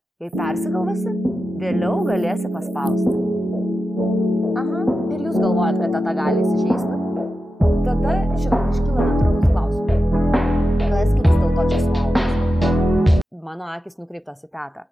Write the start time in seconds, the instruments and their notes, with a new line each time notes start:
0.32 synth keys F#3 A3 C#4 E4 G#4, closed hi-hat
0.80 closed hi-hat
1.04 closed hi-hat
1.25 snare, closed hi-hat
1.70 synth keys F#3 A3 C#4 E4 G#4, snare, closed hi-hat
2.16 closed hi-hat
2.61 closed hi-hat
2.83 synth keys F#3 A3 C#4 E4 G#4
3.07 snare, closed hi-hat
3.52 closed hi-hat
3.96 synth keys F#3 A3 C#4 E4 A4, closed hi-hat
4.43 closed hi-hat
4.67 closed hi-hat
4.87 snare, closed hi-hat
5.34 synth keys F#3 A3 C#4 E4 F#4, closed hi-hat
5.79 closed hi-hat
6.25 synth keys F#3 A3 C#4 E4 G#4, closed hi-hat
6.70 snare, closed hi-hat
7.16 closed hi-hat
7.60 analog synth bass E1, synth keys E3 G#3 B3 D4 G#4, kick, closed hi-hat
8.06 closed hi-hat
8.30 closed hi-hat
8.52 snare, closed hi-hat
8.97 synth keys E3 G#3 B3 D4 G#4, snare, closed hi-hat
9.21 kick
9.43 analog synth bass G#1, kick, closed hi-hat
9.88 analog synth bass E1, closed hi-hat
10.11 synth keys E3 G#3 B3 D4 G#4
10.34 snare, closed hi-hat
10.79 closed hi-hat
11.03 analog synth bass G#1
11.24 analog synth bass E1, synth keys E3 G#3 B3 D4 B4, kick, closed hi-hat
11.71 closed hi-hat
11.94 closed hi-hat
12.15 snare, closed hi-hat
12.61 synth keys E3 G#3 B3 D4 F#4, closed hi-hat
13.06 analog synth bass E1, kick, closed hi-hat